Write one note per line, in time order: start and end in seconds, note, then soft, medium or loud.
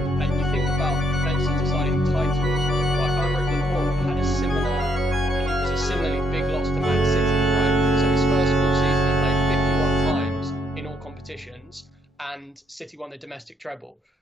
0.07 1.92 F#1 medium
0.07 1.92 F#2 medium
0.19 0.29 F#3 medium
0.31 0.41 D4 medium
0.42 0.52 F#4 medium
0.55 0.64 B4 medium
0.65 0.76 F#5 medium
0.78 0.88 D5 medium
0.89 0.99 F#5 medium
1.00 1.11 D5 medium
1.12 1.23 F#5 medium
1.23 1.34 B4 medium
1.35 1.46 F#4 medium
1.47 1.58 D4 medium
1.58 1.69 F#3 medium
1.71 1.81 D4 medium
1.82 1.93 F#3 medium
1.94 4.00 F#1 medium
1.94 4.00 F#2 loud
2.06 2.17 F#3 medium
2.18 2.30 D4 medium
2.31 2.42 F#4 medium
2.43 2.55 B4 medium
2.55 2.67 F#5 loud
2.69 2.81 D5 medium
2.82 2.94 F#5 loud
2.94 3.06 D5 loud
3.07 3.19 F#5 medium
3.22 3.33 B4 medium
3.35 3.47 F#4 loud
3.48 3.60 D4 medium
3.62 3.74 F#3 medium
3.75 3.88 D4 medium
3.91 4.02 F#3 medium
4.04 6.79 F#1 loud
4.04 6.79 F#2 loud
4.19 4.32 C#3 medium
4.34 4.47 C#4 loud
4.49 4.63 G#4 medium
4.64 4.78 B4 loud
4.80 4.94 F5 medium
4.96 5.11 C#5 medium
5.12 5.27 G#5 loud
5.30 5.45 C#5 loud
5.47 5.63 F5 medium
5.65 5.81 B4 medium
5.82 5.99 G#4 medium
6.01 6.19 C#4 medium
6.21 6.39 C#3 medium
6.40 6.59 C#4 medium
6.62 6.80 C#3 medium
6.82 10.10 F#1 medium
6.82 10.09 F#2 medium
6.82 10.10 C#3 medium
6.82 10.10 A3 medium
6.82 10.10 C#4 medium
6.82 10.09 F#4 medium
6.82 10.10 A4 medium